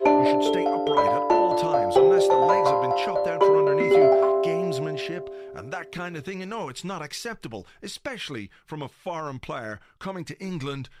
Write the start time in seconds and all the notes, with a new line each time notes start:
0.05 D4 D5 A5
0.26 D5
0.46 A4
0.66 F5
0.87 A4
0.97 D5 B5
1.07 F5
1.30 F4 D5 A5
1.51 D5
1.74 D5 F5
1.96 G4 C5 G5
2.18 D5
2.30 C5 A5
2.42 F5
2.49 D5 B5
2.66 D5 F5 C6
2.91 F5
3.16 D5
3.41 G4 D5 B5
3.67 D5
3.80 C4
3.91 G4 D5 F5
4.02 E5
4.12 G5
4.22 C6